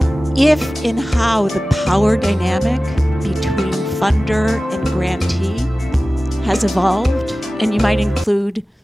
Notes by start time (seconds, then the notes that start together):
0.00 D2 D3 F3 A3 C4 E4 F4 A4 E5, kick, closed hi-hat, shaker
0.25 shaker
0.39 closed hi-hat, shaker
0.60 D3 C4 F4 A4, cross-stick, shaker
0.75 closed hi-hat, tambourine, shaker
0.97 shaker
1.11 D3 C4 F4 A4 C5, kick, cross-stick, closed hi-hat, shaker
1.35 shaker
1.48 D3 C4 F4 A4 D5, closed hi-hat, shaker
1.72 shaker
1.86 D2 C5, cross-stick, closed hi-hat, shaker
2.07 C4 F4 A4, shaker
2.24 F2 C5, cross-stick, closed hi-hat, tambourine, shaker
2.46 shaker
2.61 D2, closed hi-hat, shaker
2.82 C4 F4 A4, shaker
2.96 D2 D3 C4 E4 F4 A4, kick, closed hi-hat, shaker
3.00 A4
3.21 shaker
3.35 A4, closed hi-hat, shaker
3.57 D3 C4 F4 A4, cross-stick, shaker
3.72 D3, closed hi-hat, tambourine, shaker
3.95 shaker
4.09 D2 D3 C4 F4 A4 C5, kick, closed hi-hat, shaker
4.33 shaker
4.45 D3 C4 F4 A4, closed hi-hat, shaker
4.71 shaker
4.82 D2 C4 E4 F4 A4, closed hi-hat, shaker
4.86 cross-stick
5.05 C4 F4 A4, shaker
5.20 F2, cross-stick, closed hi-hat, tambourine, shaker
5.43 shaker
5.57 B1, closed hi-hat, shaker
5.79 C4 F4 A4, shaker
5.92 C2 C3 G3 B3 D4 E4 G4, kick, closed hi-hat, shaker
6.17 shaker
6.31 closed hi-hat, shaker
6.52 C3 B3 E4 G4, cross-stick, shaker
6.68 closed hi-hat, tambourine, shaker
6.90 shaker
7.04 C3 E4 G4 C5, kick, cross-stick, closed hi-hat, shaker
7.27 shaker
7.42 C3 B3 E4 G4 D5, closed hi-hat, shaker
7.64 shaker
7.78 C2 C5, cross-stick, closed hi-hat, shaker
8.01 E4 G4, shaker
8.16 E2 C5, cross-stick, closed hi-hat, tambourine, shaker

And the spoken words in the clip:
if and how the power dynamic between funder and grantee has evolved, and you might include